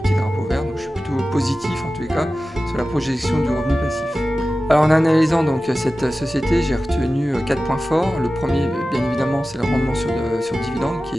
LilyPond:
<<
  \new Staff \with { instrumentName = "Flugelhorn" } { \time 7/8 \key g \minor \tempo 4 = 132 a'8 bes'4 a'8 g'4 f'8~ | f'8 a'8 g'8 f'8 f'4~ f'32 r16. | bes'8 d''4. bes'4 a'16. c''32 | bes'8 c''8 bes'8 a'8 a'4 d''8 |
bes'8 a'8.~ a'32 r8 r32 g'4. | a'8 bes'4 c''8 d''4~ d''32 r16. | a'8 bes'4. g'8 f'8 g'8 | }
  \new Staff \with { instrumentName = "Nylon-string guitar" } { \time 7/8 \key g \minor a'4 f'4 a'8 bes'4 | a'4 f'4 a'8 bes'4 | a'4 f'4 a'8 bes'4 | a'4 f'4 a'8 bes'4 |
a'4 f'4 a'8 bes'4 | a'4 f'4 a'8 bes'4 | a'4 f'4 a'8 bes'4 | }
  \new Staff \with { instrumentName = "Upright bass" } { \clef bass \time 7/8 \key g \minor g,4 d,8 r8 g,4. | bes,,4 f,8 r8 bes,,4. | g,,4 d,8 r8 g,,4. | bes,,4 f,8 r8 bes,,4. |
g,,4 d,8 r8 g,,4. | bes,,4 f,8 r8 bes,,4. | g,,4 d,8 r8 g,,4. | }
>>